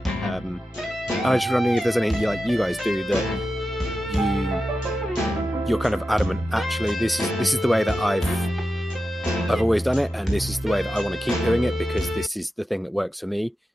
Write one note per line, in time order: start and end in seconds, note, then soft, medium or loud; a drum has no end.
0.05 1.05 A1 medium
0.05 0.26 A2 medium
0.05 0.26 G3 medium
0.05 4.11 A3 medium
0.05 0.26 C4 medium
0.05 4.12 C4 medium
0.05 0.26 E4 medium
0.05 4.12 E4 medium
0.05 4.11 G4 medium
0.05 kick medium
0.05 closed hi-hat medium
0.74 snare soft
0.74 closed hi-hat soft
0.78 1.09 E5 medium
1.07 2.07 G1 medium
1.07 1.30 A2 medium
1.07 1.30 G3 medium
1.07 1.29 C4 medium
1.07 1.29 E4 medium
1.07 1.84 G5 medium
1.07 snare loud
1.07 closed hi-hat medium
1.77 closed hi-hat medium
1.84 2.09 E5 medium
2.10 3.09 A1 medium
2.10 2.45 E5 medium
2.10 kick loud
2.10 closed hi-hat medium
2.49 2.80 D5 medium
2.78 3.12 C5 medium
2.78 closed hi-hat medium
3.12 4.12 B1 medium
3.12 3.33 A2 medium
3.12 3.33 G3 soft
3.12 3.32 C4 medium
3.12 3.33 E4 medium
3.12 5.14 A4 medium
3.12 snare medium
3.12 closed hi-hat medium
3.80 kick medium
3.80 snare soft
3.80 closed hi-hat soft
4.13 5.13 C2 medium
4.13 8.20 G3 medium
4.13 8.20 A3 medium
4.13 8.20 C4 medium
4.13 8.19 E4 medium
4.13 4.49 G5 medium
4.13 kick medium
4.13 closed hi-hat medium
4.51 4.66 E5 medium
4.68 4.83 D5 medium
4.82 5.00 C5 medium
4.82 snare soft
4.82 closed hi-hat medium
5.01 5.16 A4 medium
5.15 6.16 D2 medium
5.15 5.38 A2 medium
5.15 5.38 G3 medium
5.15 5.38 C4 medium
5.15 5.37 E4 medium
5.15 5.33 G4 medium
5.15 snare loud
5.15 closed hi-hat medium
5.36 5.51 E4 medium
5.53 6.33 C4 medium
5.53 6.35 E4 medium
5.84 closed hi-hat medium
6.18 7.18 E2 medium
6.18 kick loud
6.18 closed hi-hat medium
6.56 6.88 C5 medium
6.86 7.21 C5 medium
6.86 closed hi-hat soft
7.20 8.20 G2 medium
7.20 7.41 A2 soft
7.20 7.41 G3 medium
7.20 7.41 C4 medium
7.20 7.41 E4 medium
7.20 snare loud
7.20 closed hi-hat medium
7.24 8.22 A4 medium
7.89 kick medium
7.89 snare soft
7.89 closed hi-hat medium
8.21 9.22 F2 medium
8.21 8.43 F3 medium
8.21 8.43 A3 medium
8.21 12.26 A3 medium
8.21 8.43 C4 medium
8.21 12.26 C4 medium
8.21 8.44 E4 medium
8.21 12.26 E4 medium
8.21 12.26 G4 medium
8.21 kick loud
8.21 closed hi-hat medium
8.27 8.58 G4 medium
8.59 8.92 G4 medium
8.90 closed hi-hat soft
8.95 9.60 C5 medium
9.23 10.25 E2 medium
9.23 9.46 F3 medium
9.23 9.45 A3 medium
9.23 9.45 C4 medium
9.23 9.45 E4 medium
9.23 snare loud
9.23 closed hi-hat medium
9.93 closed hi-hat medium
10.27 11.27 C2 medium
10.27 kick loud
10.27 closed hi-hat medium
10.67 10.98 C5 medium
10.96 closed hi-hat soft
11.00 11.32 C5 medium
11.29 12.26 D#2 medium
11.29 11.50 F3 soft
11.29 11.50 A3 medium
11.29 11.50 C4 medium
11.29 11.50 E4 medium
11.29 snare loud
11.29 closed hi-hat medium
11.35 12.26 A4 medium
11.97 kick medium
11.97 snare soft
11.97 closed hi-hat medium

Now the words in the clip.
Um, and I was just wondering if there's any like you guys do that you you're kind of adamant. Actually, this is this is the way that I've I've always done it, and this is the way that I want to keep doing it because this is the thing that works for me,